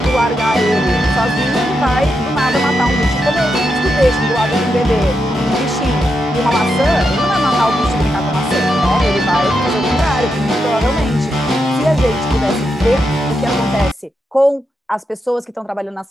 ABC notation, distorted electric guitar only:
X:1
M:4/4
L:1/8
Q:"Swing" 1/4=121
K:Dmix
V:1 name="Distorted electric guitar"
[D,A,] [D,A,] [D,B,] [D,B,] [D,A,] [D,A,] [D,B,] [D,B,] | [D,A,] [D,A,] [D,B,] [D,B,] [D,A,] [D,A,] [D,B,] [D,B,] | [D,A,] [D,A,] [D,B,] [D,B,] [D,A,] [D,A,] [D,B,] [D,B,] | [D,A,] [D,A,] [D,B,] [D,B,] [D,A,] [D,A,] [D,B,] [D,B,] |
[D,A,] [D,A,] [D,B,] [D,B,] [D,A,] [D,A,] [D,B,] [D,B,] | [D,A,D] [D,A,] [^G,_E^G] [A,=EA] [D,A,] [D,A,D] [C=Gc] [D,A,] | [D,A,D] [CGc] [D,A,] [G,DG] [D,A,D] [D,A,] [C,G,C] [D,A,D] |]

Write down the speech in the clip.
tu largar ele sozinho, ele vai do nada matar um bicho e comer. Se tu deixa do lado de um bebê um, um bichinho e uma maçã, ele não vai matar o bicho e brincar com a maçã, né? Ele vai fazer o contrário, muito provavelmente. Se a gente pudesse ver o que acontece com as pessoas que estão trabalhando nas